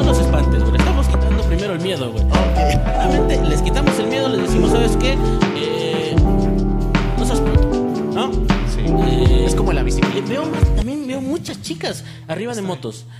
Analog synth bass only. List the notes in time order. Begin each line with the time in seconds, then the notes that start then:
0.03 C2
1.41 B1
2.18 C2
2.34 B1
2.73 F1
3.11 F#1
4.49 F#1
4.65 F1
6.19 E1
7.56 E1
8.34 F#1
8.49 E1
8.88 F1
9.26 F#1
10.63 F#1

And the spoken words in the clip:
No los espantes, güey. estamos quitando primero el miedo, güey. Ok. Les quitamos el miedo, les decimos, ¿sabes qué? Eh, no seas puto, ¿no? Sí. Eh, es como la bicicleta. Veo más, también veo muchas chicas arriba de motos.